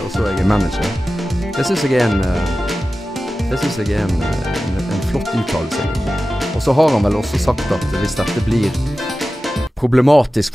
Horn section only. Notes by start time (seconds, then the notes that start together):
0.14 G4 A4 A#4 F5
0.49 G4 A4 A#4 F5
0.72 G4 A4 A#4 G5
1.53 G4 A4 A#4 F5
1.99 G4 A4 A#4 F5
2.35 G4 A4 A#4 F5
2.58 G4 A4 A#4 F5
3.51 G4 A4 A#4 F5
4.21 G4 A4 A#4 F5
4.44 G4 A4 A#4 G5
5.25 G4 A4 A#4 F5
5.72 G4 A4 A#4 F5
6.07 G4 A4 A#4 F5
6.30 G4 A4 A#4 F5
7.58 D4 E4 F4 C5
7.93 D4 E4 F4 C5
8.16 D4 E4 F4 D5
8.98 D4 E4 F4 C5
9.44 D4 E4 F4 C5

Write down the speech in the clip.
og så er jeg manager. Det syns jeg er en eh, Det synes jeg er en, eh, en, en flott uttalelse, egentlig. Og så har han vel også sagt at hvis dette blir problematisk